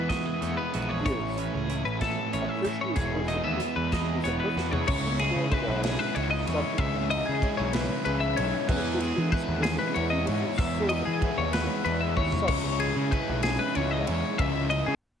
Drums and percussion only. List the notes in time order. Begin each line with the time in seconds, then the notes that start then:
0.10 kick, snare, closed hi-hat
0.42 closed hi-hat
0.74 closed hi-hat
1.06 kick, closed hi-hat
1.38 closed hi-hat
1.70 closed hi-hat
2.01 kick, snare, closed hi-hat
2.33 closed hi-hat
2.65 closed hi-hat
2.96 kick, closed hi-hat
3.28 closed hi-hat
3.60 closed hi-hat
3.92 kick, snare, closed hi-hat
4.25 closed hi-hat
4.57 snare
4.73 floor tom
4.88 kick, crash
5.19 ride
5.52 kick, ride
5.84 snare, ride
6.16 ride
6.47 ride
6.78 kick, ride
7.11 ride
7.42 kick, ride
7.73 snare, ride
8.05 ride
8.37 ride
8.69 kick, crash
9.00 ride
9.32 kick, ride
9.64 snare, ride
9.96 ride
10.27 ride
10.59 kick, ride
10.90 ride
11.22 kick, ride
11.53 snare, ride
11.86 ride
12.17 kick
12.32 floor tom
12.48 kick, crash
12.80 ride
13.12 kick, ride
13.43 snare, ride
13.75 ride
14.07 ride
14.39 kick, ride
14.71 ride